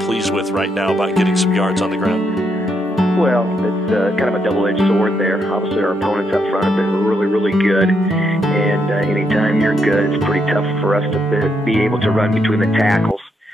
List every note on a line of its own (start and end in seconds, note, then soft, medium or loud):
0.00 1.16 G3 medium
0.00 0.25 D4 medium
0.00 0.86 G4 medium
0.00 0.56 A4 medium
0.25 1.76 D4 medium
0.57 1.16 A4 medium
0.88 1.14 G4 medium
1.16 2.92 F#3 medium
1.16 2.98 A4 medium
1.77 2.67 D4 medium
2.05 3.88 A3 medium
2.37 2.93 F#4 medium
2.68 3.58 D4 medium
2.97 4.75 F#3 medium
2.97 4.80 A4 medium
3.58 4.50 D4 medium
3.88 4.78 A3 medium
4.19 4.75 F#4 medium
4.51 5.71 D4 medium
4.79 6.60 G3 medium
4.79 6.01 A4 medium
5.42 6.31 G4 medium
5.71 8.13 D4 medium
6.02 6.62 A4 medium
6.33 6.58 G4 medium
6.62 7.51 G3 medium
6.62 8.43 A4 medium
7.52 7.81 G3 medium
7.81 8.10 F#3 medium
8.10 8.40 E3 medium
8.42 10.20 D3 medium
8.42 10.21 A4 medium
9.03 9.91 D4 medium
9.30 11.77 A3 medium
9.61 9.78 E4 medium
9.78 10.22 F#4 soft
9.92 10.18 D4 medium
10.21 11.11 D3 medium
10.21 13.11 A4 medium
11.13 11.42 D3 medium
11.41 11.72 C#3 medium
11.74 12.02 B2 medium
12.02 13.11 A2 medium
12.32 13.11 A3 soft
12.63 13.11 C#4 medium
12.93 13.11 E3 medium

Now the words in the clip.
pleased with right now about getting some yards on the ground? Well, it's uh, kind of a double-edged sword there. Obviously, our opponents up front have been really, really good. And uh, anytime you're good, it's pretty tough for us to be able to run between the tackles